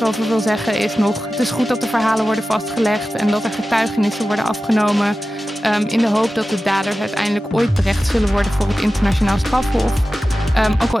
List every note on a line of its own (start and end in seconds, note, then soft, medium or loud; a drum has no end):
0.00 7.72 D4 medium
0.00 7.42 G4 medium
0.00 7.72 G4 medium
0.00 2.33 D5 medium
0.00 7.42 D5 medium
0.00 7.42 F5 medium
0.05 snare soft
0.05 cabasa soft
0.13 snare loud
0.13 closed hi-hat medium
0.13 cabasa medium
0.21 snare loud
0.21 closed hi-hat medium
0.30 closed hi-hat medium
0.39 cabasa soft
0.47 closed hi-hat medium
0.47 cabasa medium
0.56 snare medium
0.65 closed hi-hat medium
0.73 snare soft
0.73 cabasa soft
0.81 snare soft
0.81 closed hi-hat medium
0.81 cabasa medium
0.90 snare soft
0.98 open hi-hat medium
1.07 cabasa soft
1.15 closed hi-hat medium
1.15 cabasa medium
1.33 closed hi-hat medium
1.41 snare soft
1.41 cabasa soft
1.49 closed hi-hat medium
1.49 cabasa medium
1.58 snare soft
1.66 closed hi-hat medium
1.75 cabasa soft
1.83 snare medium
1.83 closed hi-hat medium
1.83 cabasa medium
1.92 closed hi-hat soft
2.00 snare loud
2.00 closed hi-hat medium
2.09 cabasa soft
2.16 snare soft
2.16 closed hi-hat medium
2.16 cabasa medium
2.25 snare soft
2.34 5.04 G5 medium
2.34 closed hi-hat medium
2.41 closed hi-hat soft
2.51 closed hi-hat medium
2.51 cabasa medium
2.68 closed hi-hat medium
2.76 snare soft
2.76 cabasa soft
2.85 closed hi-hat medium
2.85 cabasa medium
2.93 snare soft
3.02 closed hi-hat medium
3.10 cabasa soft
3.19 closed hi-hat medium
3.19 cabasa medium
3.27 snare medium
3.35 closed hi-hat medium
3.44 snare soft
3.44 cabasa soft
3.52 snare soft
3.52 closed hi-hat medium
3.52 cabasa medium
3.62 snare soft
3.69 open hi-hat medium
3.78 cabasa soft
3.86 closed hi-hat medium
3.86 cabasa medium
4.03 closed hi-hat medium
4.11 snare soft
4.11 cabasa soft
4.20 closed hi-hat medium
4.20 cabasa medium
4.29 snare soft
4.37 closed hi-hat medium
4.46 cabasa soft
4.54 closed hi-hat medium
4.54 cabasa medium
4.63 closed hi-hat soft
4.71 closed hi-hat medium
4.80 cabasa soft
4.88 snare medium
4.88 closed hi-hat medium
4.88 cabasa medium
4.93 snare medium
4.93 closed hi-hat medium
4.96 snare loud
4.96 closed hi-hat medium
5.05 7.75 D5 medium
5.05 closed hi-hat medium
5.13 closed hi-hat soft
5.22 closed hi-hat medium
5.22 cabasa medium
5.39 closed hi-hat medium
5.47 snare soft
5.47 cabasa soft
5.56 closed hi-hat medium
5.56 cabasa medium
5.64 snare soft
5.73 closed hi-hat medium
5.81 cabasa soft
5.90 closed hi-hat medium
5.90 cabasa medium
5.98 snare medium
6.06 closed hi-hat medium
6.15 snare medium
6.15 cabasa soft
6.23 snare loud
6.23 closed hi-hat medium
6.23 cabasa medium
6.41 snare soft
6.41 closed hi-hat medium
6.48 snare medium
6.48 closed hi-hat medium
6.48 cabasa soft
6.58 cabasa medium
6.67 snare soft
6.67 closed hi-hat medium
6.75 closed hi-hat medium
6.83 snare soft
6.83 cabasa soft
6.91 snare loud
6.91 closed hi-hat medium
6.91 cabasa medium
7.00 snare soft
7.08 closed hi-hat medium
7.17 snare soft
7.17 cabasa soft
7.25 closed hi-hat medium
7.25 cabasa medium
7.51 high tom medium
7.59 snare medium
7.68 mid tom medium
7.76 8.26 G1 loud
7.76 10.93 D4 medium
7.76 10.93 G4 medium
7.76 10.93 G5 medium
7.76 kick loud
7.76 closed hi-hat loud
7.76 closed hi-hat medium
7.76 crash loud
7.76 sub drop medium
7.84 closed hi-hat soft
7.93 10.93 D5 medium
7.93 closed hi-hat medium
7.93 cabasa medium
8.02 kick loud
8.10 snare loud
8.10 closed hi-hat medium
8.10 closed hi-hat loud
8.19 snare soft
8.19 cabasa soft
8.26 8.77 G1 loud
8.26 10.93 G5 medium
8.26 closed hi-hat medium
8.26 cabasa medium
8.36 snare soft
8.44 closed hi-hat loud
8.44 closed hi-hat medium
8.53 cabasa soft
8.61 closed hi-hat medium
8.61 cabasa medium
8.69 snare medium
8.78 snare loud
8.78 closed hi-hat medium
8.78 closed hi-hat loud
8.86 snare medium
8.86 cabasa soft
8.94 9.27 G1 loud
8.94 snare soft
8.94 closed hi-hat medium
8.94 cabasa medium
9.03 snare medium
9.12 kick loud
9.12 closed hi-hat loud
9.12 open hi-hat medium
9.20 cabasa soft
9.29 9.61 G1 loud
9.29 closed hi-hat medium
9.29 cabasa medium
9.37 kick medium
9.45 snare loud
9.45 closed hi-hat loud
9.45 closed hi-hat medium
9.54 snare medium
9.54 cabasa soft
9.63 10.12 G1 loud
9.63 closed hi-hat medium
9.63 cabasa medium
9.71 snare soft
9.79 closed hi-hat medium
9.88 cabasa soft
9.97 kick loud
9.97 closed hi-hat medium
9.97 cabasa medium
10.05 closed hi-hat soft
10.13 snare loud
10.13 closed hi-hat loud
10.13 closed hi-hat medium
10.22 kick loud
10.22 zap medium
10.22 cabasa soft
10.30 10.46 G#1 loud
10.30 snare medium
10.30 snare soft
10.30 closed hi-hat medium
10.30 cabasa medium
10.39 snare medium
10.47 10.93 G1 loud
10.47 kick loud
10.47 closed hi-hat medium
10.57 closed hi-hat soft
10.64 closed hi-hat medium
10.64 cabasa medium
10.73 kick loud
10.81 snare loud
10.81 closed hi-hat medium
10.81 closed hi-hat loud
10.90 snare soft
10.90 cabasa soft